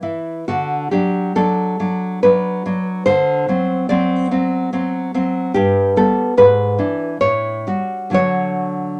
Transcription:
0.03 0.44 E3 soft
0.03 0.44 E4 soft
0.48 0.91 D3 soft
0.48 0.90 F#4 medium
0.91 1.35 F#3 soft
0.91 1.35 D4 soft
0.91 1.34 G4 soft
1.36 1.78 F#3 soft
1.36 1.79 D4 soft
1.36 2.19 A4 medium
1.80 2.22 F#3 soft
1.80 2.23 D4 soft
2.23 2.64 F#3 soft
2.23 2.65 D4 soft
2.23 3.03 B4 medium
2.66 3.03 F#3 soft
2.66 3.03 D4 soft
3.06 3.47 D3 medium
3.06 3.86 C5 medium
3.49 3.88 F#3 soft
3.49 3.89 C4 soft
3.89 4.30 F#3 soft
3.89 4.30 C4 soft
3.89 5.09 D5 medium
4.31 4.72 F#3 soft
4.31 4.72 C4 soft
4.73 5.13 F#3 soft
4.73 5.13 C4 soft
5.14 5.51 F#3 soft
5.14 5.51 C4 soft
5.54 5.95 G2 medium
5.54 5.94 G4 medium
5.96 6.33 G3 soft
5.96 6.33 B3 soft
5.96 6.36 A4 medium
6.37 6.77 G#2 soft
6.37 7.17 B4 medium
6.79 7.16 E3 soft
6.79 7.17 D4 soft
7.21 7.64 A2 soft
7.21 8.10 C#5 medium
7.67 8.10 G3 soft
7.67 8.10 F#4 soft
8.10 9.00 D3 soft
8.10 9.00 F#3 soft
8.10 9.00 F#4 soft
8.14 9.00 C#5 medium

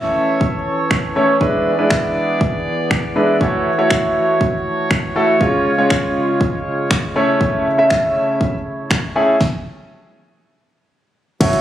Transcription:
0.00 5.37 E3 medium
0.00 0.54 A3 medium
0.00 0.54 C#4 medium
0.00 1.39 C#4 medium
0.00 0.54 E4 medium
0.00 1.39 A4 medium
0.00 1.37 C#5 medium
0.00 0.54 E5 medium
0.41 kick loud
0.91 finger snap loud
0.91 kick loud
1.16 1.35 A3 medium
1.16 1.35 C#4 medium
1.16 1.35 E4 medium
1.16 1.35 C#5 medium
1.41 1.69 G#3 medium
1.41 3.39 B3 medium
1.41 1.69 D4 medium
1.41 1.69 E4 medium
1.41 3.39 G#4 medium
1.41 1.69 B4 medium
1.41 3.39 D5 medium
1.41 kick loud
1.78 2.54 G#3 medium
1.78 2.54 D4 medium
1.78 2.54 E4 medium
1.78 2.54 B4 medium
1.90 finger snap loud
1.90 kick loud
2.41 kick loud
2.91 finger snap loud
2.91 kick loud
3.16 3.35 G#3 medium
3.16 3.35 D4 medium
3.16 3.35 E4 medium
3.16 3.35 B4 medium
3.41 3.69 A3 medium
3.41 5.39 A3 medium
3.41 3.69 E4 medium
3.41 5.39 F#4 medium
3.41 3.69 F#4 medium
3.41 9.37 C#5 medium
3.41 3.69 C#5 medium
3.41 kick loud
3.78 4.54 A3 medium
3.78 4.54 E4 medium
3.78 4.54 F#4 medium
3.78 4.54 C#5 medium
3.90 finger snap loud
3.90 kick loud
4.41 kick loud
4.91 finger snap loud
4.91 kick loud
5.16 5.35 A3 medium
5.16 5.35 E4 medium
5.16 5.35 F#4 medium
5.16 5.35 A4 medium
5.41 7.14 C#3 medium
5.41 5.69 G#3 medium
5.41 7.14 G#3 medium
5.41 5.69 C#4 medium
5.41 7.14 F4 medium
5.41 5.69 F4 medium
5.41 5.69 C#5 loud
5.41 kick loud
5.78 6.54 G#3 medium
5.78 6.54 C#4 medium
5.78 6.54 F4 medium
5.78 6.54 C#5 medium
5.90 finger snap loud
5.90 kick loud
6.41 kick loud
6.91 finger snap loud
6.91 kick loud
7.16 9.39 C#3 medium
7.16 7.66 A3 medium
7.16 9.39 A3 medium
7.16 7.66 C#4 medium
7.16 9.39 E4 medium
7.16 7.66 E4 medium
7.16 7.66 C#5 loud
7.41 kick loud
7.78 8.54 A3 medium
7.78 8.54 C#4 medium
7.78 8.54 E4 medium
7.78 8.54 E5 medium
7.90 finger snap loud
7.90 kick loud
8.41 kick loud
8.91 finger snap loud
8.91 kick loud
9.16 9.35 A3 medium
9.16 9.35 C#4 medium
9.16 9.35 E4 medium
9.16 9.35 G#4 loud
9.41 kick loud
9.41 snare medium
11.40 11.57 F#1 loud
11.40 11.61 C#3 medium
11.40 11.61 A3 medium
11.40 11.61 E4 medium
11.40 11.61 F#4 medium
11.40 11.61 C#5 medium
11.40 kick loud
11.40 crash loud
11.53 closed hi-hat soft

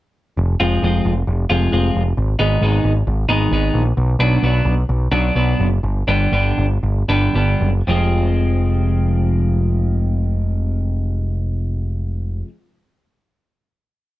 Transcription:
0.37 0.54 F1 medium
0.60 0.77 F1 medium
0.60 0.82 F3 medium
0.60 0.83 G#3 medium
0.60 0.83 C4 medium
0.60 0.83 F4 medium
0.83 0.99 F1 medium
0.83 1.12 F3 medium
0.83 1.13 G#3 medium
0.83 1.13 C4 medium
0.83 1.13 F4 medium
1.05 1.22 F1 medium
1.27 1.44 F1 medium
1.50 1.67 F1 medium
1.50 1.71 F3 medium
1.50 1.71 G#3 medium
1.50 1.72 C4 medium
1.50 1.72 F4 medium
1.72 1.89 F1 medium
1.72 2.02 F3 medium
1.72 2.02 G#3 medium
1.72 2.02 C4 medium
1.72 2.02 F4 medium
1.95 2.12 F1 medium
2.17 2.34 G#1 medium
2.39 2.56 G#1 medium
2.39 2.61 D#3 medium
2.39 2.61 G#3 medium
2.39 2.62 B3 medium
2.39 2.62 D#4 medium
2.61 2.79 G#1 medium
2.61 2.92 D#3 medium
2.61 2.92 G#3 medium
2.61 2.92 B3 medium
2.61 2.92 D#4 medium
2.84 3.01 G#1 medium
3.07 3.24 G#1 medium
3.29 3.46 G#1 medium
3.29 3.51 D#3 medium
3.29 3.51 G#3 medium
3.29 3.52 B3 medium
3.29 3.52 D#4 medium
3.52 3.69 G#1 medium
3.52 3.82 D#3 medium
3.52 3.82 G#3 medium
3.52 3.82 B3 medium
3.52 3.83 D#4 medium
3.74 3.92 A#1 medium
3.97 4.15 B1 medium
4.19 4.37 B1 medium
4.19 4.42 B2 medium
4.19 4.42 F#3 medium
4.19 4.43 B3 medium
4.19 4.43 D4 medium
4.43 4.60 B1 medium
4.43 4.73 B2 medium
4.43 4.73 F#3 medium
4.43 4.74 B3 medium
4.43 4.74 D4 medium
4.65 4.83 B1 medium
4.89 5.07 B1 medium
5.12 5.30 B1 medium
5.12 5.34 B2 medium
5.12 5.35 F#3 medium
5.12 5.35 B3 medium
5.12 5.35 D4 medium
5.35 5.54 B1 medium
5.35 5.67 B2 medium
5.35 5.67 F#3 medium
5.35 5.67 B3 medium
5.35 5.67 D4 medium
5.59 5.78 F#1 medium
5.83 6.02 G1 medium
6.07 6.26 G1 medium
6.07 6.31 D3 medium
6.07 6.31 G3 medium
6.07 6.32 B3 medium
6.07 6.32 D4 medium
6.32 6.51 G1 medium
6.32 6.65 D3 medium
6.32 6.65 G3 medium
6.32 6.65 B3 medium
6.32 6.66 D4 medium
6.58 6.77 G1 medium
6.83 7.02 G1 medium
7.08 7.28 G1 medium
7.08 7.34 D3 medium
7.08 7.34 G3 medium
7.08 7.34 B3 medium
7.08 7.35 D4 medium
7.34 7.54 G1 medium
7.34 7.69 D3 medium
7.34 7.69 G3 medium
7.34 7.70 B3 medium
7.34 7.70 D4 medium
7.61 7.81 F#1 medium
7.87 12.41 F1 medium
7.87 12.45 F2 medium
7.87 12.46 C3 medium
7.87 12.47 F3 medium
7.87 12.48 G#3 medium
7.87 12.49 C4 medium

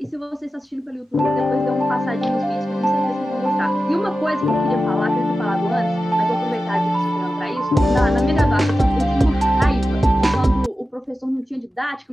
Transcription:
1.14 4.41 D3 medium
1.14 4.43 C4 medium
1.19 4.45 G3 medium
1.19 7.73 D4 medium
1.19 4.45 G4 medium
1.19 4.45 C5 medium
1.19 1.38 A5 medium
1.25 4.47 D5 medium
1.40 1.79 G5 medium
1.81 2.00 A5 medium
2.21 2.41 G5 medium
2.43 2.62 F5 medium
2.84 3.03 A5 loud
3.04 3.43 G5 medium
3.45 3.64 A5 medium
3.66 4.24 B5 medium
4.27 4.46 C6 medium
4.42 7.70 D3 medium
4.42 7.72 A3 medium
4.48 7.73 F3 medium
4.48 7.74 F4 medium
4.48 7.73 A4 medium
4.48 4.67 A5 medium
4.54 7.76 D5 medium
4.68 5.07 G5 medium
5.09 5.29 A5 medium
5.51 5.70 G5 medium
5.71 5.90 F5 medium
6.12 6.31 A5 loud
6.33 6.72 G5 medium
6.74 6.93 A5 medium
6.94 7.52 B5 medium
7.56 7.75 C6 medium
7.71 10.66 D3 medium
7.71 10.66 C4 medium
7.77 7.96 C2 loud
7.77 10.66 D3 medium
7.77 10.66 C4 medium
7.77 10.66 G4 medium
7.77 7.96 A5 medium
7.77 kick loud
7.77 closed hi-hat medium
7.77 crash loud
7.82 10.66 D5 medium
7.97 8.37 C2 loud
7.97 8.36 G5 medium
7.97 kick medium
7.97 closed hi-hat medium
8.18 closed hi-hat medium
8.38 8.78 G2 loud
8.38 8.57 A5 medium
8.38 kick medium
8.38 closed hi-hat medium
8.59 snare loud
8.59 clap medium
8.59 closed hi-hat medium
8.69 cross-stick loud
8.79 9.19 C2 loud
8.79 8.98 G5 medium
8.79 kick loud
8.79 closed hi-hat medium
9.00 9.19 F5 medium
9.00 closed hi-hat medium
9.21 9.60 C2 loud
9.21 kick loud
9.21 closed hi-hat medium
9.41 9.60 A5 loud
9.41 closed hi-hat medium
9.61 10.01 C2 loud
9.61 10.00 G5 medium
9.61 kick medium
9.61 closed hi-hat medium
9.83 closed hi-hat medium
10.03 10.35 C2 loud
10.03 10.22 A5 medium
10.03 kick medium
10.03 closed hi-hat medium
10.23 10.66 B5 medium
10.23 snare loud
10.23 clap medium
10.23 closed hi-hat medium
10.34 10.43 G2 loud
10.34 cross-stick loud
10.44 10.66 C2 loud
10.44 kick loud
10.44 closed hi-hat medium

